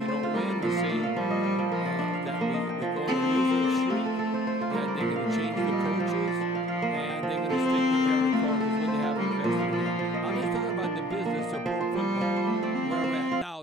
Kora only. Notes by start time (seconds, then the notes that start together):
Already playing: F3 C4 F4 A4 D5
0.08 C5
0.23 F4
0.36 A#4
0.50 D5
0.62 A#2
0.77 F5
0.89 D5
1.03 F5
1.17 F3
1.31 D#5
1.44 G5
1.59 F3
1.72 A#4
1.86 D5
1.99 D4
2.13 F5
2.27 F5
2.41 A#3
2.54 D#5
2.69 G5
2.82 F3
2.96 C5
3.09 A4
3.22 C5
3.36 C4
3.51 A#4
3.64 D5
3.77 C4
3.90 F4
4.06 A4
4.19 A4
4.34 C5
4.47 C5
4.61 F4
4.75 A#4
4.88 D5
5.00 A#2
5.16 F5
5.30 D5
5.44 F5
5.57 F3
5.73 D#5
5.85 G5
6.00 F3
6.27 D5
6.41 D4
6.55 F5
6.68 F5
6.82 A#3
6.95 D#5
7.10 G5
7.23 F3
7.37 C5
7.50 A4
7.66 C5
7.78 C4
7.93 A#4
8.06 D5
8.21 C4
8.33 F4
8.48 A4
8.60 A4
8.76 C5
8.88 C5
9.02 F4
9.16 A#4
9.31 D5
9.44 A#2
9.59 F5
9.73 D5
9.86 F5
9.99 F3
10.14 D#5
10.28 G5
10.42 F3
10.55 A#4
10.70 D5
10.83 D4
11.11 F5
11.25 A#3
11.38 D#5
11.53 G5
11.66 F3 C5
11.81 C5
12.21 F3
12.36 C5
12.63 C4 D5
12.91 F4
13.04 C4
13.32 F4